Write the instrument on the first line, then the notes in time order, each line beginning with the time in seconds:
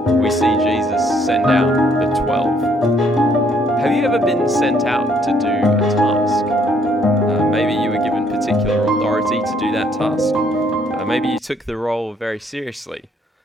felt piano
0.06 F2 D#5
0.24 G#4
0.41 D#4 G#5
0.57 D#5
0.75 G#5
0.92 F5
1.09 D#4 G5
1.28 F5
1.44 C3 D#5 D#6 F6
1.50 G#6
1.61 G#4
1.78 D#4 G#5
1.95 D#5
2.11 G#5
2.29 F5
2.45 D#4 G5
2.63 F5
2.82 A#2 D5
2.98 G#4
3.17 D4 G#5
3.34 D5
3.51 G#5
3.68 F5
3.86 D4 G5
4.06 F5
4.22 F3 D5
4.40 G#4
4.54 D4 G#5
4.74 D5
4.91 G#5
5.09 F5
5.26 D4 G5
5.44 F5
5.63 G#2 D#5
5.81 G#4
5.97 D#4 G#5
6.14 D#5
6.31 G#5
6.50 F5
6.67 D#4 G5
6.85 F5
7.03 G#2 D#5
7.21 G#4
7.39 D#3 G#5
7.57 D#5
7.75 G#5
7.95 F5
8.11 D#4 G5
8.31 F5
8.49 G#2 D#5
8.68 C5
8.87 D#4 C6
9.08 D#5
9.25 C6
9.43 G5
9.62 D#4 G#5
9.81 G5
10.00 D#3 D#5
10.18 C5
10.35 D#4 C6
10.54 D#5
10.72 C6
10.91 G5
11.08 D#4 G#5
11.25 G5